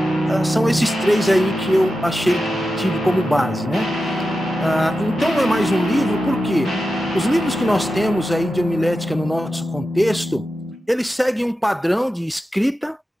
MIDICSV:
0, 0, Header, 1, 2, 480
1, 0, Start_track
1, 0, Key_signature, 1, "minor"
1, 0, Tempo, 726392
1, 560, Time_signature, 4, 2, 24, 8
1, 7769, End_track
2, 0, Start_track
2, 0, Title_t, "Overdriven electric guitar"
2, 0, Program_c, 0, 29
2, 0, Note_on_c, 0, 47, 71
2, 0, Note_on_c, 0, 51, 66
2, 0, Note_on_c, 0, 54, 75
2, 0, Note_on_c, 0, 59, 72
2, 0, Note_on_c, 0, 63, 79
2, 0, Note_on_c, 0, 69, 76
2, 538, Note_off_c, 0, 47, 0
2, 540, Note_on_c, 0, 45, 104
2, 544, Note_off_c, 0, 51, 0
2, 546, Note_off_c, 0, 54, 0
2, 546, Note_off_c, 0, 59, 0
2, 547, Note_on_c, 0, 52, 96
2, 549, Note_off_c, 0, 63, 0
2, 549, Note_on_c, 0, 57, 97
2, 552, Note_off_c, 0, 69, 0
2, 555, Note_on_c, 0, 64, 104
2, 556, Note_on_c, 0, 60, 93
2, 559, Note_on_c, 0, 69, 102
2, 1489, Note_off_c, 0, 45, 0
2, 1497, Note_on_c, 0, 45, 68
2, 1498, Note_off_c, 0, 52, 0
2, 1504, Note_off_c, 0, 60, 0
2, 1506, Note_off_c, 0, 57, 0
2, 1506, Note_off_c, 0, 64, 0
2, 1506, Note_on_c, 0, 52, 72
2, 1511, Note_off_c, 0, 69, 0
2, 1512, Note_on_c, 0, 60, 83
2, 1513, Note_on_c, 0, 57, 90
2, 1514, Note_on_c, 0, 64, 84
2, 1520, Note_on_c, 0, 69, 77
2, 2456, Note_off_c, 0, 52, 0
2, 2460, Note_off_c, 0, 45, 0
2, 2464, Note_on_c, 0, 52, 100
2, 2467, Note_off_c, 0, 57, 0
2, 2468, Note_off_c, 0, 60, 0
2, 2469, Note_off_c, 0, 64, 0
2, 2470, Note_on_c, 0, 55, 101
2, 2472, Note_off_c, 0, 69, 0
2, 2477, Note_on_c, 0, 59, 101
2, 2483, Note_on_c, 0, 64, 113
2, 3423, Note_off_c, 0, 52, 0
2, 3426, Note_on_c, 0, 47, 82
2, 3427, Note_off_c, 0, 55, 0
2, 3431, Note_off_c, 0, 59, 0
2, 3432, Note_on_c, 0, 54, 93
2, 3434, Note_off_c, 0, 64, 0
2, 3440, Note_on_c, 0, 57, 94
2, 3446, Note_on_c, 0, 63, 93
2, 4385, Note_off_c, 0, 47, 0
2, 4388, Note_off_c, 0, 54, 0
2, 4392, Note_off_c, 0, 57, 0
2, 4394, Note_on_c, 0, 52, 93
2, 4395, Note_off_c, 0, 63, 0
2, 4402, Note_on_c, 0, 55, 100
2, 4413, Note_on_c, 0, 59, 103
2, 4421, Note_on_c, 0, 64, 107
2, 7069, Note_off_c, 0, 52, 0
2, 7078, Note_off_c, 0, 55, 0
2, 7088, Note_off_c, 0, 59, 0
2, 7096, Note_off_c, 0, 64, 0
2, 7769, End_track
0, 0, End_of_file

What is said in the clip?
uh, são esses três aí que eu achei, tive como base, né? Uh, então não é mais um livro, por quê? Os livros que nós temos aí de homilética no nosso contexto, eles seguem um padrão de escrita